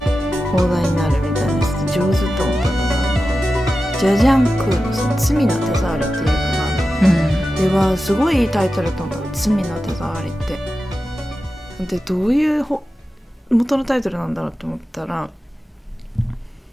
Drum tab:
HH |xxxxxxxxxxxxxxxx|xxxxxxxxxxxxxxxx|xxxxxxxxxxxxxxxx|xxxxxxxxxxxxxxxx|
SD |----r-------r---|----r-------r---|----r-------r---|----r-------r---|
BD |o---o---o---o---|o---o---o---o---|o---o---o---o---|o---o---o---o---|

HH |xxxxxxxxxxxxxxxx|xxxxxxxxxxxxxxxx|xxxxxxxxxxxxxxxx|
SD |----r-------r---|----r-------r---|----r-------r---|
BD |o---o---o---o---|o---o---o---o---|o---o---o---o---|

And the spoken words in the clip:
放題になるみたいなやつで上手って思ったのがあのジャジャンクーのさ「罪の手触り」っていう映画があるのね、うん。ではすごいいいタイトルと思ったの「罪の手触り」って。でどういうほ元のタイトルなんだろうと思ったら